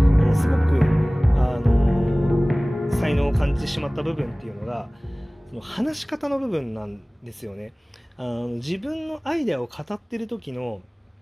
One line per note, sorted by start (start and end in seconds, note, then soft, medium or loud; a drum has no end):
0.00 0.15 G#1 medium
0.00 1.62 C#3 medium
0.00 1.65 F#3 medium
0.00 1.62 B3 medium
0.00 1.68 B3 medium
0.00 1.68 C#4 medium
0.00 1.62 F#4 medium
0.00 1.62 A#4 medium
0.00 1.68 A#4 loud
0.18 0.36 G#1 medium
0.18 snare soft
0.18 closed hi-hat soft
0.39 0.75 D#2 medium
0.39 closed hi-hat medium
0.61 closed hi-hat medium
0.81 1.00 G#1 medium
0.81 snare loud
0.81 closed hi-hat medium
1.03 closed hi-hat soft
1.23 1.42 F#1 medium
1.23 kick loud
1.23 closed hi-hat medium
1.46 closed hi-hat medium
1.65 1.84 F#1 medium
1.65 8.37 A#2 medium
1.65 2.24 F#3 medium
1.65 8.37 G#3 medium
1.65 2.25 A#3 medium
1.65 5.00 F4 medium
1.65 2.25 F4 medium
1.65 2.25 G#4 loud
1.65 kick loud
1.65 closed hi-hat medium
1.87 2.45 F#1 loud
1.87 closed hi-hat soft
2.08 closed hi-hat medium
2.29 2.48 F#3 medium
2.29 2.48 A#3 medium
2.29 2.48 F4 medium
2.29 2.49 G#4 loud
2.29 closed hi-hat medium
2.50 snare loud
2.50 closed hi-hat medium
2.92 3.11 A#1 medium
2.92 closed hi-hat medium
3.14 kick medium
3.14 closed hi-hat soft
3.35 3.53 F#1 medium
3.35 kick loud
3.35 closed hi-hat medium
3.57 3.74 F#1 medium
3.57 closed hi-hat soft
3.77 4.13 C#2 medium
3.77 closed hi-hat medium
3.99 closed hi-hat medium
4.19 4.38 F#1 medium
4.19 snare loud
4.19 closed hi-hat medium
4.41 closed hi-hat soft
4.61 4.80 C#2 medium
4.61 closed hi-hat medium
4.83 closed hi-hat medium
5.03 5.22 F#1 medium
5.03 5.62 F#3 medium
5.03 5.63 A#3 medium
5.03 8.38 D#4 medium
5.03 5.63 F4 medium
5.03 5.63 G#4 loud
5.03 kick loud
5.03 closed hi-hat medium
5.25 5.83 F#1 medium
5.25 closed hi-hat soft
5.46 closed hi-hat medium
5.67 5.86 F#3 medium
5.67 5.86 A#3 medium
5.67 5.86 F4 medium
5.67 5.87 G#4 loud
5.67 closed hi-hat soft
5.88 snare loud
5.88 closed hi-hat medium
6.10 closed hi-hat soft
6.30 6.49 A#1 medium
6.30 closed hi-hat medium
6.52 kick medium
6.52 closed hi-hat soft
6.73 6.91 F#1 medium
6.73 kick loud
6.73 closed hi-hat medium
6.95 7.12 F#1 medium
6.95 snare soft
6.95 closed hi-hat soft
7.15 7.51 C#2 medium
7.15 closed hi-hat medium
7.36 7.52 F#3 medium
7.36 7.52 A#3 medium
7.36 7.53 F4 medium
7.36 7.53 A#4 medium
7.36 closed hi-hat soft
7.57 8.37 F#3 medium
7.57 8.37 A#3 medium
7.57 8.37 F4 medium
7.57 8.37 G#4 medium
7.57 snare loud
7.57 closed hi-hat medium
7.79 closed hi-hat soft
7.99 8.18 F#2 medium
7.99 kick medium
7.99 closed hi-hat medium
8.21 8.39 C#2 medium
8.21 closed hi-hat soft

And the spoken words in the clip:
あの、すごく、あの、才能を感じてしまった部分っていうのが、その話し方の部分なんですよね。あの自分のアイデアを語ってる時の